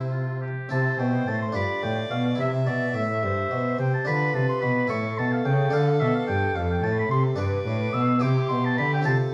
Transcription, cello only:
Already playing: C3
0.71 C3
1.00 B2
1.28 A2
1.55 G2
1.84 A2
2.12 B2
2.40 C3
2.68 B2
2.96 A2
3.24 G2
3.51 B2
3.79 C3
4.07 D3
4.35 C3
4.63 B2
4.91 A2
5.19 B2
5.47 C#3
5.74 D3
6.02 B2
6.29 G2
6.57 F2
6.84 A2
7.11 C3
7.39 G2
7.67 A2
7.95 B2
8.22 C3
8.51 B2
8.79 D3
9.06 C3

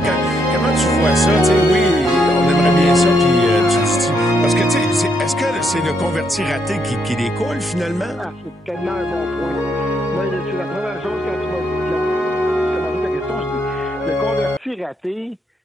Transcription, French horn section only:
0.02 C4
1.04 G#4
1.38 F#4
2.06 F4
3.80 D#4
3.98 C#4
4.16 D#4
5.23 C#4
5.39 D#4
5.56 C#4
6.35 C#4
7.18 C4
8.74 F4
9.56 A#4
10.32 G#4
11.04 F#4
13.20 G#4
13.98 C#5

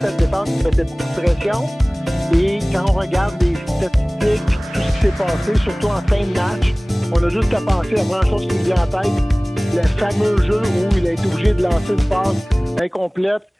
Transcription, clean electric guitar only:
Already playing: D4 E4 A#4 C5
0.61 muted clean electric guitar stroke
0.73 muted clean electric guitar stroke
1.00 D4 E4 A#4 C5
1.41 D4 E4 A#4 C5
1.68 muted clean electric guitar stroke
2.07 D4 E4 F4 C5
2.75 muted clean electric guitar stroke
2.87 muted clean electric guitar stroke
3.14 D4 E4 F4 C5
3.55 D4 E4 F4 C5
3.82 muted clean electric guitar stroke
4.21 D4 E4 F4 C5
4.89 muted clean electric guitar stroke
5.01 muted clean electric guitar stroke
5.28 D4 E4 F4 C5
5.69 D4 E4 F4 C5
5.96 muted clean electric guitar stroke
6.35 A#3 F4 G4 A4
7.03 muted clean electric guitar stroke
7.15 muted clean electric guitar stroke
7.42 A#3 F4 G4 A4
7.83 A#3 F4 G4 A4
8.10 muted clean electric guitar stroke
8.50 A#3 F4 G4 A4
9.17 muted clean electric guitar stroke
9.30 muted clean electric guitar stroke
9.57 A#3 F4 G4 A4
9.98 A#3 F4 G4 A4
10.25 muted clean electric guitar stroke
10.64 A#3 F4 G4 A4
11.32 muted clean electric guitar stroke
11.44 muted clean electric guitar stroke
11.71 A#3 F4 G4 A4
12.12 A#3 F4 G4 A4
12.39 muted clean electric guitar stroke

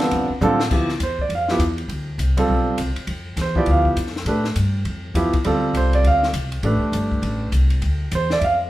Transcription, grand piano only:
Already playing: D3 G3 C4 F4 A4
0.41 D3 G3 C4 F4 A4
0.70 F3 B3 E4 G4
1.03 C5
1.21 D5
1.35 F5
1.49 F3 B3 E4 G4
2.37 G3 C4 F4 A4
3.41 C5
3.56 F3 B3 E4 G4 D5
3.71 F5
4.27 A3 D4 G4 B4
5.15 F3 B3 E4 G4
5.45 G3 C4 F4 A4
5.77 C5
5.95 D5
6.07 F5
6.64 A3 D4 G4 B4
8.15 C5
8.32 D5
8.40 E5
8.44 F5

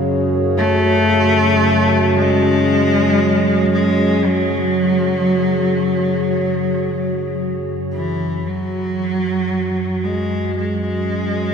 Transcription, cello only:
0.57 A3
2.16 G#3
3.72 G#3
4.26 F#3
7.93 E3
8.46 F#3
10.04 G#3
10.57 G#3

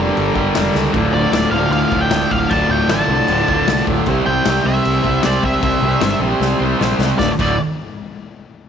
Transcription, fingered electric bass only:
0.17 G1
0.35 G1
0.56 F1
0.75 C#2
0.94 D1
1.13 D1
1.32 D1
1.51 D1
1.70 D2
1.92 D1
2.10 D1
2.32 D1
2.52 D1
2.69 D1
2.88 A1
3.08 C2
3.28 D1
3.49 D1
3.67 C2
3.87 D1
4.07 C2
4.27 C2
4.46 C2
4.65 C2
4.86 C2
5.05 C2
5.25 C2
5.44 C2
5.63 C2
5.82 C2
6.00 G1
6.20 A#1
6.40 C2
6.60 C2
6.80 A#1
6.99 C2
7.19 D1
7.39 D1

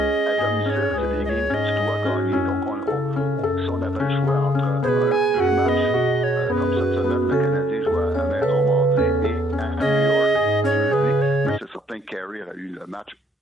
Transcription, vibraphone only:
Already playing: G#4
2.06 F#4
2.32 E4
3.17 A4
4.84 G#4
7.05 F#4
7.33 A4
8.15 C#5
8.43 B4
8.99 A4
9.82 G#4

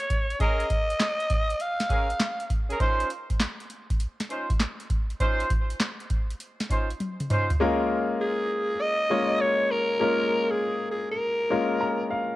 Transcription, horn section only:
0.40 C#4 G#4 A#4
1.90 C#4 G#4 A#4
2.70 C#4 G#4 A#4
2.80 C#4 D#4 F4 C5
4.30 C#4 D#4 F4 C5
5.20 C#4 D#4 F4 C5
6.70 C#4 D#4 F4 C5
7.30 C#4 D#4 F4 C5

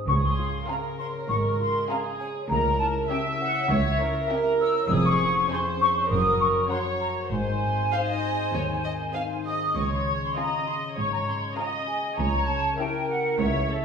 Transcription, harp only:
Already playing: G#4
0.08 C#3
0.38 F4
0.69 G#4
0.99 C#5
1.29 G#3
1.60 F4
1.90 G#4
2.20 C#5
2.50 C#3
2.80 E4
3.11 G4
3.41 C#5
3.71 C#4
4.01 E4
4.31 G4
4.61 C#5
4.91 F2
5.21 C#4
5.51 G#4
5.81 C#5
6.11 F#2
6.41 C#4
6.71 F#4
7.01 A#4
7.32 G#2
7.62 C4
7.92 D#4
8.23 G#4
8.54 D#3
8.84 C4
9.14 D#4
9.45 G#4
9.76 C#3
10.06 C#4
10.37 F4
10.67 G#4
10.97 G#3
11.27 C#4
11.58 F4
11.88 G#4
12.18 C#3
12.48 C#4
12.78 E4
13.09 G4
13.39 C#3
13.70 C#4

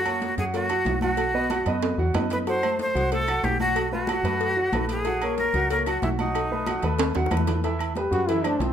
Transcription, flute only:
Already playing: F#4
0.38 G#4
0.54 F#4
1.02 F#4
2.32 B4
2.48 C5
2.81 C5
3.13 A4
3.44 G4
3.61 F#4
3.93 F#4
4.91 G#4
5.38 A#4
5.70 A#4
5.86 F#4
6.03 E4
6.18 D#4

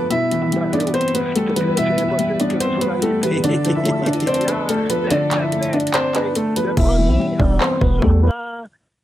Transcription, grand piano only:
0.10 E4 E5
0.42 E4 E5
0.73 D4 D5
0.94 C4 C5
1.15 B3 B4
1.35 A3 A4
1.56 B3 B4
1.77 E4 E5
2.08 E4 E5
2.40 D4 D5
2.60 C4 C5
2.81 B3 B4
3.02 A3 A4
3.23 B3 B4
3.44 D4 D5
3.75 E4 E5
4.06 D4 D5
4.27 C4 C5
4.48 B3 B4
4.69 A3 A4
4.90 B3 B4
5.10 D4 D5
5.42 E4 E5
5.73 D4 D5
5.94 C4 C5
6.15 B3 B4
6.36 A3 A4
6.57 B3 B4
6.77 E4 E5
7.08 E4 E5
7.40 D4 D5
7.61 C4 C5
7.82 B3 B4
8.02 A3 A4
8.23 B3 B4

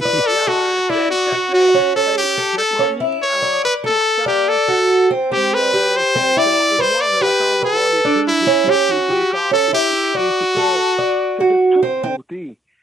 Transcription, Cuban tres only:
0.05 D5
0.47 A4
0.90 D5
1.32 F#4
1.74 C#4
1.96 C#4
2.38 A4
2.79 C#4
3.00 E4
3.42 D5
3.84 A4
4.26 D5
4.68 F#4
5.11 C4
5.32 C4
5.74 G4
6.15 C4
6.37 E4
6.79 B4
7.21 G4
7.63 B4
8.05 D4
8.47 C#4
8.68 C#4
9.10 G4
9.51 C#4
9.73 E4
10.15 D5
10.57 A4
10.99 D5
11.40 F#4
11.83 C4
12.03 C4

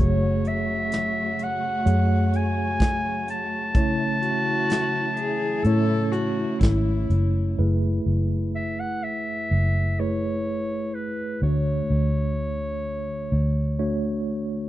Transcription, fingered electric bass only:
0.00 F#1
1.86 F#2
3.75 A1
5.65 A2
6.61 G#1
7.10 F#1
7.59 F#1
8.06 F#1
9.51 F#1
11.42 D2
11.90 D2
13.32 D2

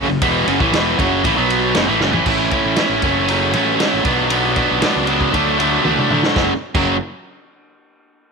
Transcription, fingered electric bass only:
0.08 F#1
0.21 E1
0.47 F#1
0.60 A1
0.72 E1
0.99 F#1
1.24 A1
1.37 B1
1.75 F#1
1.87 A1
2.00 F#1
2.13 A1
2.26 A1
2.64 A1
2.89 A1
3.03 F#1
3.54 A1
3.93 A1
4.05 B1
4.71 B1
4.96 C#2
5.34 D2
5.85 D2
6.12 D3
6.36 F#1
6.75 F#1

